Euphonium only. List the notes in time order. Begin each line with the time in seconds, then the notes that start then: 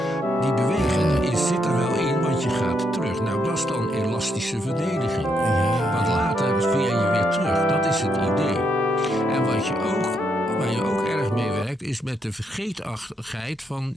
Already playing: C#3
0.23 B2
0.51 A2
0.78 B2
1.33 D3
1.60 A2
1.87 C3
2.43 B2
2.98 C3
4.68 G2
5.24 E2
5.79 F2
6.35 G2
6.90 G2
7.18 F2
7.45 G2
7.73 G2
8.00 G2
8.55 B2
9.10 A2
9.37 G2
9.64 F#2
9.92 A2
10.19 F#2
10.47 A2
10.75 G2
11.03 G2
11.31 B2
11.59 F#2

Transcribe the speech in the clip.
Die beweging Ja. is, zit er wel in, want je gaat terug. Nou, dat is dan elastische verdediging. Ja, Want later veer je weer terug. Dat is het idee. En wat je ook, waar je ook erg mee werkt, is met de vergeetachtigheid van